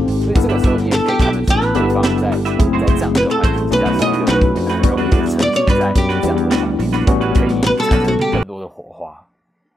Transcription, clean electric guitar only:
0.36 muted clean electric guitar stroke
0.49 D4 G4 B4 E5
0.63 D4 G4 B4 E5
0.77 muted clean electric guitar stroke
0.91 muted clean electric guitar stroke
1.06 muted clean electric guitar stroke
1.20 D4 G4 B4 E5
1.34 muted clean electric guitar stroke
1.62 muted clean electric guitar stroke
1.75 D4 G4 B4 E5
1.90 muted clean electric guitar stroke
2.03 D4 G4 B4 E5
2.18 muted clean electric guitar stroke
2.31 muted clean electric guitar stroke
2.45 D4 G4 B4 E5
2.59 muted clean electric guitar stroke
2.73 A3 E4 F#4 C5
2.88 A3 E4 F#4 C5
3.02 muted clean electric guitar stroke
3.16 muted clean electric guitar stroke
3.30 muted clean electric guitar stroke
3.43 A3 E4 F#4 C5
3.57 muted clean electric guitar stroke
3.72 muted clean electric guitar stroke
3.85 A3 D#4 F#4 B4
4.14 muted clean electric guitar stroke
4.28 A3 D#4 F#4 B4
4.42 muted clean electric guitar stroke
4.56 muted clean electric guitar stroke
4.70 A3 D#4 F#4 B4
4.84 muted clean electric guitar stroke
4.97 G3 D4 F#4 B4
5.11 G3 D4 F#4 B4
5.26 muted clean electric guitar stroke
5.40 muted clean electric guitar stroke
5.53 muted clean electric guitar stroke
5.67 G3 D4 F#4 B4
5.81 muted clean electric guitar stroke
5.95 muted clean electric guitar stroke
6.09 G3 D4 F#4 B4
6.23 muted clean electric guitar stroke
6.37 muted clean electric guitar stroke
6.50 G3 D4 F#4 B4
6.65 muted clean electric guitar stroke
6.79 muted clean electric guitar stroke
6.93 G3 D4 F#4 B4
7.07 muted clean electric guitar stroke
7.21 G3 C#4 F#4 B4
7.35 G3 C#4 F#4 B4
7.49 muted clean electric guitar stroke
7.63 muted clean electric guitar stroke
7.78 muted clean electric guitar stroke
7.91 G3 C#4 F#4 B4
8.05 muted clean electric guitar stroke
8.19 muted clean electric guitar stroke
8.33 G3 C#4 F#4 B4

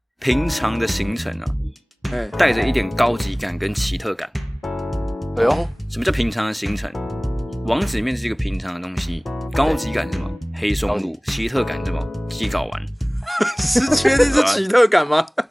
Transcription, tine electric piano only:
0.31 E3 C#4 D#4 B4
2.32 A3 C#4 G#4 B4
4.63 F#3 C#4 E4 A4
6.94 F#3 B3 E4 A4
9.25 F#3 B3 E4 F#4
9.54 E3 C#4 D#4 B4
11.56 A3 C#4 G#4 B4
13.29 G#5
13.58 F#5
13.87 G#3 E4 F#4 C#5 E5
13.93 A3

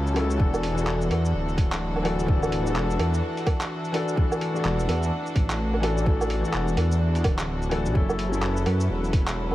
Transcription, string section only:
Already playing: F#3 C#4 E4 A4
0.40 E3 D4 F#4
7.95 F#3 C#4 E4 A4

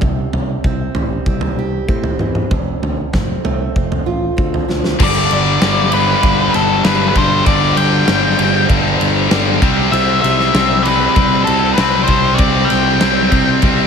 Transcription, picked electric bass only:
0.02 C2
0.34 C2
0.64 C2
0.95 A1
1.26 C2
1.56 C2
1.88 A2
2.19 E2
2.52 F1
2.82 D2
3.14 F1
3.45 C2
3.76 F1
4.07 A1
4.38 D2
4.70 D2
5.00 G1
5.31 G1
5.62 G1
6.23 G1
6.55 G1
6.86 G1
7.16 G1
7.46 G1
7.76 G1
8.08 G1
8.39 G1
8.70 G1
9.01 G1
9.31 G1
9.62 C2
9.92 C2
10.24 C2
10.54 C2
11.17 C2
11.48 C2
11.79 C2
12.08 C2
12.39 C2
12.72 C2
13.02 C2
13.32 C2
13.63 C2

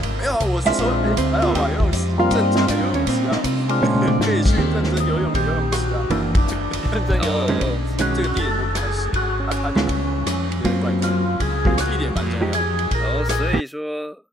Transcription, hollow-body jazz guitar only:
0.66 E4 E5
0.80 F4 F5
1.05 G#3 G#4
1.18 C4 C5
1.42 F4 F5
1.56 G4 G5
2.19 F4 F5
2.33 D#4 D#5
2.57 C4 C5
2.71 D4 D5
2.95 C#4 C#5
3.09 C4 C5
3.32 D#4 D#5
3.83 C#4 C#5
4.07 D4 D5
4.58 D#3 A#3 C4 G4
6.11 E3 A#3 D4
7.49 D#3 G#3 C#4
7.99 D#3 G#3 C#4
9.76 G#3 B3 F4
10.65 F#3 A#3 C4 F4
11.66 F#3 A#3 C4 F4
12.41 F3 G#3 D#4 G4
13.53 D#3 A#3 C4 G4

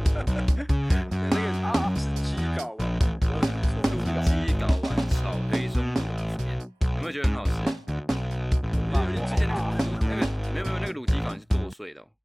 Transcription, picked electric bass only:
Already playing: G#1
0.27 B1
0.70 C#3
0.90 F#2
1.11 F#2
1.33 F#2
1.75 E2
1.85 F#2
1.96 C#2
2.38 E2
2.79 A#1
3.01 A1
3.22 A1
3.42 A1
3.84 G#1
3.95 A1
4.05 E2
4.48 G#1
4.90 A#1
5.11 B1
5.33 B1
5.75 B2
5.97 A1
6.39 B1
6.82 B1
7.24 G#2
7.45 A1
7.88 D2
8.09 B1
8.63 A1
8.73 A1
8.95 F#2
9.16 B1
9.38 A1
9.58 A1
10.01 A2
10.23 G#1
10.66 A1
11.08 A1
11.51 F#2

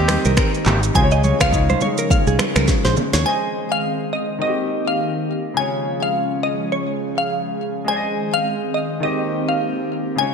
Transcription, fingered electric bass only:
Already playing: D#2
0.25 C2
0.66 G#1
0.95 C#2
1.41 C#2
2.27 C2
2.56 C#2
2.85 A#1
3.14 D#2

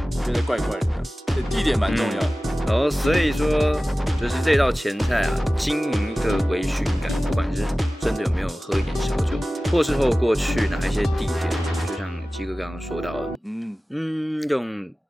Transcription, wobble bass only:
0.12 E1
0.58 G1
0.81 E1
1.28 E1
1.74 F#1
2.44 E1
2.91 F#1
3.14 E1
3.60 G1
3.84 F#1
4.20 E1
4.30 E2
4.53 E1
5.00 E1
5.46 F#1
6.16 E1
6.63 F#1
6.86 E1
7.33 F#1
7.56 E1
8.02 G1
8.26 E1
8.72 E1
9.19 F#1
9.88 E1
10.35 F#1
10.58 E1
11.05 F#1
11.28 E2
11.51 E2

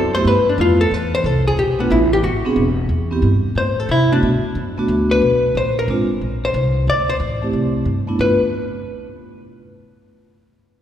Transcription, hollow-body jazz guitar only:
Already playing: A4
0.15 C5
0.27 B4
0.49 D4
0.61 F4
0.81 A4
0.94 B4
1.15 C5
1.26 A4
1.48 G#4
1.59 G4
1.80 B3
1.92 E4
2.13 G4
2.24 F#4
3.58 C5
3.80 A4
3.91 E4
4.12 D4
5.11 B4
5.57 C5
5.79 A#4
6.45 C5
6.90 D5
7.09 C5
8.21 B4

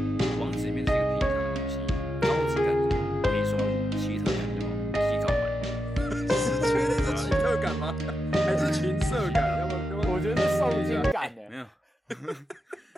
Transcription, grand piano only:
Already playing: G#4
0.87 D#5
1.22 C#5
2.22 A#4
2.56 G#4
3.24 C5
4.94 D#5
5.28 D5
6.30 C5
6.63 A#4
7.31 C#5
8.33 D#5
9.35 F5
10.37 D#5
11.04 C#5

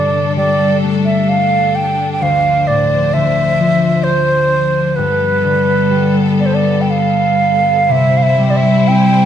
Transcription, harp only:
Already playing: G2 D3 E4 G4
0.37 G3
0.84 A3
2.21 D2
2.69 A2
3.14 D3
3.60 F3
4.98 G2
5.44 D3
5.91 G3
6.38 B3
7.89 C3
8.38 G3
8.88 C4

